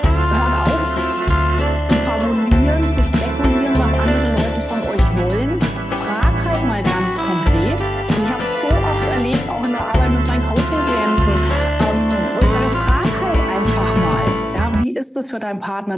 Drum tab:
HH |x-x-x-o-x-x-x-x-|x-x-x-x-x-x-x-o-|x-x-x-o-x-x-x-x-|x-x-x-o-x-x-x-x-|
SD |----o-o-----o---|----o-------o---|-o--o-------o---|----o-------o---|
T1 |----------------|----------------|----------------|----------------|
T2 |----------------|----------------|----------------|----------------|
FT |----------------|----------------|----------------|----------------|
BD |o-------o-------|o--o--o---------|o-------o-------|o-------o-------|

HH |x-x-x-o-x-x-x-x-|x-x-x-x---------|
SD |--o-o----o--o---|----o---o-------|
T1 |----------------|----------oo----|
T2 |----------------|------------o---|
FT |----------------|--------------oo|
BD |o-------o-------|o--o--o---------|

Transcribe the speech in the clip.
hört auf zu fabulieren, zu spekulieren, was andere Leute von euch wollen, frag halt mal ganz konkret. Und ich habe es so oft erlebt, auch in der Arbeit mit meinen Coaching-Klienten, ähm, wo ich sage, frag halt einfach mal, ja, wie ist das für deinen Partner,